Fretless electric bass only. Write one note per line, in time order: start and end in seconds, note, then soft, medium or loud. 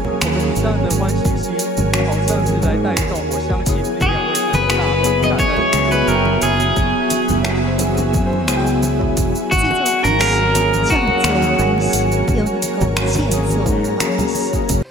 0.22 0.49 D#2 medium
0.56 0.84 G#1 medium
0.90 1.18 G#1 medium
1.25 1.39 G#1 medium
1.77 2.65 G#1 medium
2.63 2.98 G#2 medium
2.98 3.61 D#2 medium
3.66 3.81 F#1 medium
4.01 4.15 F#1 medium
4.53 5.33 F#1 medium
5.73 6.01 C#2 medium
6.07 6.35 F#1 medium
6.42 6.70 F#1 medium
6.77 6.91 F#1 medium
7.29 8.16 F#1 medium
8.14 8.48 F#2 medium
8.48 9.12 C#2 medium
9.17 9.32 E1 medium
9.52 9.67 G#1 medium
10.04 10.85 G#1 medium
11.23 11.52 D#2 medium
11.59 11.87 G#1 loud
11.93 12.21 G#1 medium
12.28 12.43 G#1 loud
12.80 13.68 G#1 medium
13.66 13.94 G#2 medium
14.70 14.83 F#1 medium